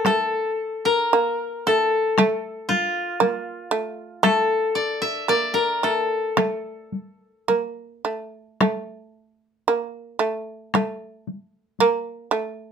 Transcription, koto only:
\new Staff \with { instrumentName = "Koto" } { \time 2/4 \tempo 4 = 56 a'8. bes'8. a'8~ | a'8 f'4 r8 | a'8 d''16 e''16 d''16 bes'16 a'8~ | a'8 r4. |
r2 | r2 | }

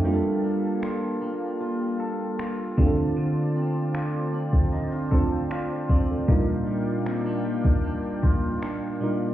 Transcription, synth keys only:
\new Staff \with { instrumentName = "Synth keys" } { \time 4/4 \key g \minor \tempo 4 = 77 << { r1 | r2 r8 a''16 g''16 <a' d'' f''>16 <c'' f''>16 d''16 <a' d''>16~ | <a' d''>16 r2. r8. | } \\ { <g bes d' f' g' a'>2 r4. <a c' d' f' g' a'>8~ | <a c' d' f' g' a'>4. r4 <a c' d' f' c''>4 r8 | <bes, g d' ees' f' bes'>2 r4. <bes, g d' ees' f' bes'>8 | } >> }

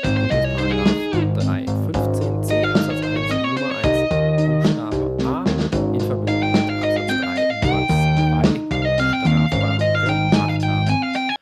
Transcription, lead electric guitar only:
\new Staff \with { instrumentName = "Lead electric guitar" } { \time 7/8 \key des \lydian \tempo 4 = 111 c''16 c''16 ees''16 des''16 c''16 aes'4 r4 r16 | r4 ees''16 f''8 des''16 c''16 des''16 ees''16 des''16 c''16 des''16 | ees''4. r2 | r4 f''16 g''8 f''16 ees''16 f''16 g''16 f''16 ees''16 f''16 |
g''4. r8 f''16 ees''16 f''16 g''16 f''8~ | f''8 ees''16 f''16 g''8 aes''16 f''16 g''8 aes''16 f''16 g''16 aes''16 | }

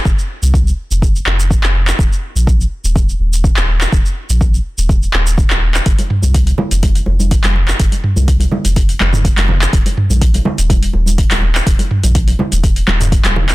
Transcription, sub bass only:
\new Staff \with { instrumentName = "Sub bass" } { \clef bass \time 4/4 \key ees \mixolydian \tempo 4 = 124 f,,16 r8 c,8 r8 f,,8 r16 f,,8 r16 f,,8 r16 | ees,,16 r8 bes,,8 r8 ees,,8 r16 ees,,8 r16 ees,,8 r16 | ees,,16 r8 bes,,8 r8 ees,,8 r16 ees,,8 r16 ees,,8 r16 | f,,16 r8 c,8 r8 f,,8 r16 f,,8 r16 f,,8 r16 |
f,,16 r8 c,8 r8 f,,8 r16 f,,8 r16 f,,8 r16 | ees,,16 r8 bes,,8 r8 ees,,8 r16 ees,,8 r16 ees,,8 r16 | ees,,16 r8 bes,,8 r8 ees,,8 r16 ees,,8 r16 ees,,8 r16 | }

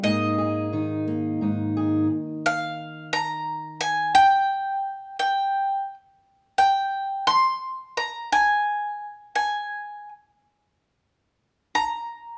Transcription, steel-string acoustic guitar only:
\new Staff \with { instrumentName = "Steel-string acoustic guitar" } { \time 6/8 \key aes \lydian \tempo 4. = 58 << { <bes ees' aes'>8 aes'8 ees'8 bes8 ees'8 aes'8 | r2. | r2. | r2. |
r2. | r2. | } \\ { aes,4 ees4 aes,4 | r2. | r2. | r2. |
r2. | r2. | } >> }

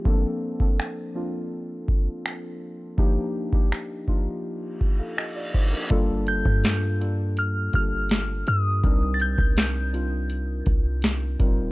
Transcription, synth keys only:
\new Staff \with { instrumentName = "Synth keys" } { \time 4/4 \key g \minor \tempo 4 = 82 << { r1 | r2 r8. <a' f''>16 <g' ees''>16 <f' d''>16 <ees' c''>16 <d' bes'>16~ | <d' bes'>16 r2. r8. | r1 | } \\ { <f bes c' d' a'>8. <f bes c' d' a'>8. <f bes c' d' f'>4.~ <f bes c' d' f'>16 r8. | <f bes d' ees' g'>8. <f bes d' ees' g'>8. <f bes d' ees' f'>4 r4. | <g bes d' f' a'>4~ <g bes d' f' a'>16 r16 <g bes d' f' a'>4 <g bes d' f' g' a'>4~ <g bes d' f' g' a'>16 r16 | <g c' d' ees' bes'>4~ <g c' d' ees' bes'>16 r16 <g c' d' ees' f'>4.~ <g c' d' ees' f'>16 r16 <g c' ees' f' bes'>8 | } >> }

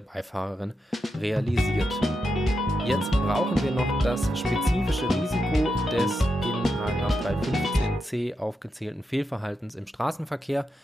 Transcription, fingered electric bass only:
\new Staff \with { instrumentName = "Fingered electric bass" } { \clef bass \time 7/8 \key gis \minor \tempo 4 = 136 r2. r8 | gis,,8 r8 dis,16 r16 fis,,8 r8 gis,,16 r16 fis,16 r16 | gis,,8 r8 b,,16 r16 cis,8 r8 gis,,16 r16 ais,,16 r16 | b,,8 r8 fis,16 r16 ais,,8 r8 b,,16 r16 gis,16 r16 |
fis,,8 r8 cis,16 r16 e,,8 r8 fis,,16 r16 dis,16 r16 | gis,,8 r2. | }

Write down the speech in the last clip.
Beifahrerin realisiert. Jetzt brauchen wir noch das spezifische Risiko des in 315c aufgezählten Fehlverhaltens im Straßenverkehr,